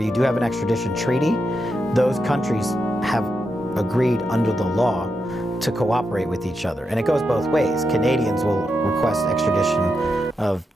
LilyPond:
<<
  \new Staff \with { instrumentName = "Trumpet" } { \time 4/4 \key ees \minor \tempo 4 = 71 d''8 bes'4. aes'8 fis'4. | bes'2.~ bes'8 r8 | ges''2 b''2 | }
  \new Staff \with { instrumentName = "Trumpet" } { \time 4/4 \key ees \minor f'8 r8 f'4 dis'4 dis'4 | ees'2 f'4. r8 | aes'8 bes'4 ces''8 des''8 dis''4 b'8 | }
  \new Staff \with { instrumentName = "French horn" } { \time 4/4 \key ees \minor bes4 f4 aes2 | ges2 f4. r8 | ees'2 dis'4 f'4 | }
  \new Staff \with { instrumentName = "Trombone" } { \clef bass \time 4/4 \key ees \minor f8 r8 d8 d8 dis4 fis8 f8 | ees4 ees8 f4. bes4 | ees4 f4 fis2 | }
  \new Staff \with { instrumentName = "Tuba" } { \clef bass \time 4/4 \key ees \minor bes,,2 b,,2 | bes,,2 bes,,4. r8 | ees,2 dis,2 | }
>>